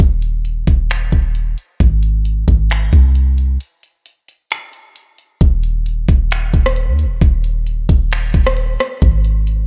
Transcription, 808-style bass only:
0.00 0.65 D#1 loud
0.67 1.11 D#1 loud
1.12 1.56 D#1 loud
1.80 2.45 G#1 loud
2.48 2.91 G#1 loud
2.93 3.58 C2 loud
5.41 6.06 D#1 loud
6.09 6.52 D#1 loud
6.54 6.89 D#1 loud
6.88 7.06 D#2 loud
7.04 7.21 D#1 loud
7.21 7.86 D#1 loud
7.89 8.32 D#1 loud
8.34 8.77 D#1 loud
9.02 9.66 G#1 loud

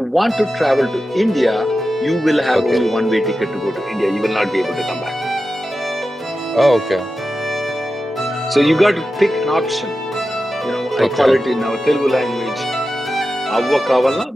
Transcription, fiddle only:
0.30 0.43 E5 medium
0.45 0.72 E5 medium
0.71 0.82 D5 medium
0.80 1.09 B4 medium
1.09 1.21 B4 medium
1.20 1.28 A4 medium
1.29 1.47 A4 medium
1.45 1.71 B4 medium
1.70 1.80 G4 medium
1.78 2.28 A4 medium
2.26 2.41 E5 medium
2.41 2.64 E5 medium
2.67 2.78 D5 medium
2.77 3.06 B4 medium
3.08 3.17 B4 medium
3.15 3.25 A4 medium
3.25 3.39 B4 medium
3.41 3.68 C#5 medium
3.66 3.77 A4 medium
3.75 4.25 C#5 medium
4.23 4.41 A4 medium
4.39 4.66 B4 medium
4.64 4.73 D5 medium
4.74 4.89 F#5 medium
4.88 5.02 E5 medium
5.04 5.23 F#5 medium
5.21 5.39 G5 medium
5.38 5.65 F#5 medium
5.63 5.73 E5 medium
5.72 6.04 D5 loud
6.02 6.20 B4 medium
6.21 6.34 E5 medium
6.36 6.58 E5 medium
6.60 6.68 D5 medium
6.70 6.97 C#5 medium
6.98 7.19 C#5 medium
7.18 7.96 D5 medium
8.16 8.30 E5 medium
8.32 8.54 E5 medium
8.56 8.67 D5 medium
8.66 8.95 B4 medium
8.96 9.07 B4 medium
9.05 9.14 A4 medium
9.15 9.32 A4 medium
9.30 9.57 B4 medium
9.55 9.64 G4 medium
9.63 10.12 A4 medium
10.13 10.26 E5 loud
10.28 10.53 E5 medium
10.52 10.63 D5 medium
10.61 10.90 B4 medium
10.90 10.99 B4 medium
11.01 11.09 A4 medium
11.10 11.27 B4 medium
11.26 11.50 C#5 medium
11.49 11.60 A4 medium
11.58 12.07 C#5 medium
12.08 12.24 A4 medium
12.22 12.49 B4 medium
12.48 12.57 D5 medium
12.58 12.74 F#5 loud
12.73 12.88 E5 medium
12.86 13.09 F#5 medium
13.07 13.23 G5 loud
13.21 13.48 F#5 medium
13.46 13.58 E5 medium
13.57 13.88 D5 loud
13.86 14.04 B4 medium
14.05 14.18 E5 loud
14.19 14.26 E5 medium

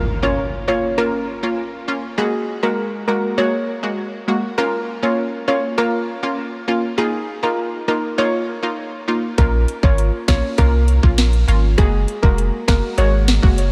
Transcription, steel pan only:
0.23 0.35 C#5 medium
0.68 0.80 C#5 medium
0.98 1.40 A#4 loud
2.18 2.30 G#4 loud
2.63 2.75 A#4 medium
3.08 3.20 A#4 medium
3.38 3.80 C#5 medium
4.58 4.70 A#4 loud
5.03 5.15 C#5 medium
5.48 5.60 C#5 medium
5.78 6.20 A#4 loud
6.98 7.10 G#4 loud
7.43 7.56 A#4 medium
7.88 8.00 A#4 medium
8.18 8.61 C#5 medium
9.38 9.50 A#4 loud
9.83 9.96 C#5 medium
10.28 10.40 C#5 medium
10.58 11.00 A#4 loud
11.78 11.90 G#4 loud
12.23 12.35 A#4 medium
12.68 12.80 A#4 medium
12.98 13.40 C#5 medium

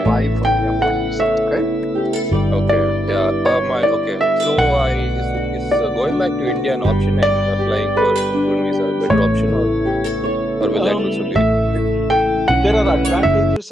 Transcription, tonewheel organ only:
0.05 2.30 C#3 soft
0.05 2.30 A3 soft
0.05 11.33 B3 soft
0.05 4.55 E4 medium
2.31 9.07 D3 soft
2.31 4.56 G3 soft
4.58 6.82 A3 soft
4.58 6.82 F#4 medium
6.84 9.08 G3 soft
6.84 9.09 G4 medium
9.10 11.34 C#3 medium
9.10 11.34 A3 soft
9.10 11.34 E4 medium
11.36 13.56 C#3 medium
11.36 13.56 E3 soft
11.36 13.56 A3 soft
11.36 13.56 E4 medium

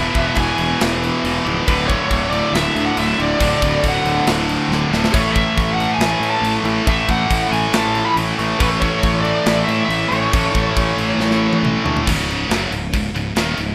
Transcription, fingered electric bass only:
0.15 0.29 E1 medium
0.37 0.51 E1 medium
0.59 0.73 E1 loud
0.81 1.09 E1 medium
1.24 1.38 E1 loud
1.46 1.60 C#1 medium
1.68 1.96 D1 medium
2.11 2.40 D1 loud
2.52 2.67 D1 medium
2.75 2.89 D2 medium
2.98 3.11 D1 loud
3.20 3.33 D1 medium
3.40 3.54 D1 loud
3.62 3.76 D1 loud
3.84 3.98 D1 medium
4.04 4.19 D1 medium
4.27 4.55 D1 medium
4.68 4.83 D1 medium
4.91 5.06 D1 medium
5.14 5.42 A1 loud
5.57 5.85 A1 medium
5.98 6.13 A1 medium
6.20 6.35 A2 medium
6.42 6.56 A1 medium
6.64 6.78 A1 medium
6.87 7.01 A1 loud
7.09 7.23 A1 medium
7.30 7.44 A1 loud
7.51 7.65 A1 medium
7.72 8.01 A1 medium
8.16 8.31 A1 loud
8.39 8.53 A1 medium
8.61 8.89 A1 loud
9.03 9.32 A1 medium
9.46 9.61 A1 loud
9.68 9.82 A2 medium
9.89 10.03 A1 loud
10.11 10.25 A1 medium
10.34 10.48 A1 loud
10.55 10.69 A1 medium
10.76 10.91 A1 medium
10.97 11.12 A1 medium
11.18 11.47 A1 loud
11.63 11.77 A1 loud
11.84 11.99 D2 medium
12.07 12.47 C#1 loud
12.49 12.69 F#1 loud
12.71 12.91 C#1 medium
12.94 13.13 C#1 medium
13.14 13.34 C#1 medium
13.36 13.56 D#1 loud
13.58 13.74 C#1 medium

